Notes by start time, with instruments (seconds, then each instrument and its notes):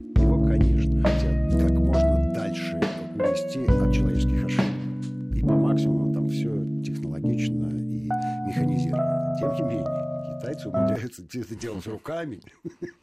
Already playing: reed electric piano A#3 D4 D#4 F4
0.16 sub bass B1, reed electric piano D3 A3 C#4 E4, kick, closed hi-hat
0.61 kick, closed hi-hat, shaker
1.05 felt piano D#5, snare, closed hi-hat
1.49 sub bass C#2, reed electric piano E3 F#3 B3, shaker
1.54 reed electric piano E4
1.93 felt piano E5, closed hi-hat
2.38 closed hi-hat, shaker
2.82 snare, closed hi-hat
3.20 felt piano C5
3.24 felt piano C#5, shaker
3.67 sub bass A1, reed electric piano C3 G3 B3, felt piano B4, kick, closed hi-hat
3.73 reed electric piano D4
4.14 sub bass B1, closed hi-hat, shaker
4.58 snare, closed hi-hat
5.03 shaker
5.30 sub bass A1
5.43 reed electric piano D3 A3 C#4
5.49 reed electric piano E4
7.23 reed electric piano B2 A3 D4
8.11 reed electric piano F#5
8.55 reed electric piano C#3 E3 B3
8.93 reed electric piano D#5
8.99 reed electric piano E5
9.43 reed electric piano C#5
9.86 reed electric piano D#5
10.74 reed electric piano A2 G3 C4 E5